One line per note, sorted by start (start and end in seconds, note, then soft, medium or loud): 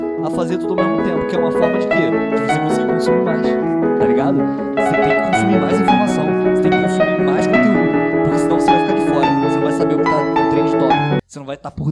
0.00 0.19 G#4 soft
0.00 0.14 E5 soft
0.18 0.33 E3 soft
0.33 0.49 B3 soft
0.50 0.65 E4 soft
0.64 0.78 G#4 soft
0.78 0.97 E3 medium
0.78 1.60 C#5 medium
0.98 1.11 G#3 soft
0.98 1.12 B3 soft
0.98 1.12 B4 soft
1.15 1.30 G#3 soft
1.15 1.30 B3 soft
1.15 1.30 B4 soft
1.35 1.49 G#3 soft
1.35 1.49 B3 soft
1.35 1.49 B4 soft
1.54 1.68 G#3 soft
1.54 1.68 B3 soft
1.54 1.69 B4 soft
1.62 1.89 D#5 medium
1.73 1.87 G#3 soft
1.73 1.88 B3 soft
1.73 1.87 B4 soft
1.91 2.11 E3 medium
1.91 2.49 E5 medium
2.12 2.26 A3 soft
2.12 2.26 C#4 soft
2.12 2.26 A4 soft
2.31 2.45 A3 soft
2.31 2.45 C#4 soft
2.31 2.45 A4 medium
2.49 2.69 D#3 medium
2.49 2.83 F#5 medium
2.69 2.83 A3 soft
2.69 2.83 B3 soft
2.69 2.84 F#4 soft
2.88 3.02 A3 soft
2.88 3.02 B3 soft
2.88 3.02 F#4 soft
3.06 3.21 A3 soft
3.06 3.21 B3 soft
3.06 3.21 F#4 soft
3.06 3.87 B4 medium
3.26 3.39 A3 soft
3.26 3.39 B3 soft
3.26 3.40 F#4 soft
3.44 3.58 A3 soft
3.44 3.58 B3 soft
3.44 3.58 F#4 soft
3.62 3.81 E3 medium
3.82 3.96 G#3 soft
3.82 3.96 B3 medium
3.82 3.96 G#4 medium
4.00 4.14 G#3 medium
4.00 4.14 B3 medium
4.00 4.14 G#4 medium
4.18 4.38 C#3 medium
4.38 4.52 G#3 medium
4.38 4.53 C#4 soft
4.38 4.53 G#4 medium
4.58 4.72 G#3 soft
4.58 4.72 C#4 soft
4.58 4.72 G#4 medium
4.77 4.91 G#3 soft
4.77 4.91 C#4 soft
4.77 4.92 G#4 medium
4.77 4.85 E5 medium
4.86 4.94 F#5 medium
4.94 5.10 G#3 soft
4.94 5.11 C#4 soft
4.94 5.11 G#4 soft
4.94 5.02 E5 medium
5.02 5.10 F#5 medium
5.10 5.32 E5 medium
5.16 5.30 G#3 medium
5.16 5.30 C#4 soft
5.16 5.30 G#4 medium
5.33 5.52 A2 medium
5.33 5.85 F#5 medium
5.52 5.66 F#3 medium
5.52 5.66 C#4 medium
5.52 5.67 A4 medium
5.71 5.84 F#3 medium
5.71 5.84 C#4 medium
5.71 5.85 A4 medium
5.88 6.07 B2 medium
5.88 6.68 G#5 medium
6.07 6.21 F#3 medium
6.07 6.21 D#4 soft
6.07 6.22 F#4 medium
6.27 6.40 F#3 soft
6.27 6.40 D#4 soft
6.27 6.41 F#4 medium
6.44 6.58 F#3 soft
6.44 6.59 D#4 soft
6.44 6.59 F#4 medium
6.64 6.77 F#3 soft
6.64 6.78 D#4 soft
6.64 6.77 F#4 medium
6.72 7.00 F#5 medium
6.82 6.96 F#3 soft
6.82 6.96 D#4 medium
6.82 6.96 F#4 medium
7.00 7.14 F#3 soft
7.00 7.14 D#4 medium
7.00 7.14 F#4 medium
7.00 7.51 D#5 medium
7.19 7.32 F#3 medium
7.19 7.32 D#4 medium
7.19 7.33 F#4 medium
7.37 7.50 F#3 medium
7.37 7.51 D#4 medium
7.37 7.51 F#4 medium
7.53 7.73 B2 medium
7.53 8.67 E5 medium
7.74 7.88 E3 medium
7.74 7.88 D4 medium
7.74 7.88 G#4 medium
7.93 8.06 E3 soft
7.93 8.07 D4 medium
7.93 8.07 G#4 medium
8.13 8.26 E3 medium
8.13 8.26 D4 soft
8.13 8.26 G#4 soft
8.31 8.45 E3 soft
8.31 8.45 D4 soft
8.31 8.45 G#4 medium
8.50 8.63 E3 soft
8.50 8.63 D4 soft
8.50 8.64 G#4 medium
8.68 8.82 E3 soft
8.68 8.83 D4 medium
8.68 8.83 G#4 medium
8.68 9.20 G#5 medium
8.88 9.01 E3 medium
8.88 9.01 D4 medium
8.88 9.01 G#4 medium
9.06 9.20 E3 medium
9.06 9.20 D4 medium
9.06 9.20 G#4 medium
9.23 9.42 C#3 medium
9.23 9.73 A5 medium
9.42 9.55 E3 soft
9.42 9.56 C#4 soft
9.42 9.56 A4 medium
9.61 9.74 E3 soft
9.61 9.74 C#4 soft
9.61 9.75 A4 medium
9.79 9.93 E3 soft
9.79 9.93 C#4 soft
9.79 9.93 A4 soft
9.97 10.11 E3 soft
9.97 10.11 C#4 soft
9.97 10.12 A4 soft
10.06 10.32 B5 medium
10.16 10.30 E3 soft
10.16 10.31 C#4 soft
10.16 10.31 A4 soft
10.36 10.50 E3 soft
10.36 10.51 C#4 soft
10.36 10.50 A4 soft
10.36 10.92 A5 medium
10.55 10.68 E3 soft
10.55 10.69 C#4 soft
10.55 10.69 A4 medium
10.72 10.86 E3 soft
10.72 10.87 C#4 medium
10.72 10.87 A4 medium
10.90 11.10 D3 medium
10.90 11.20 G#5 medium
11.11 11.20 F#3 soft
11.11 11.20 B3 soft
11.11 11.20 F#4 soft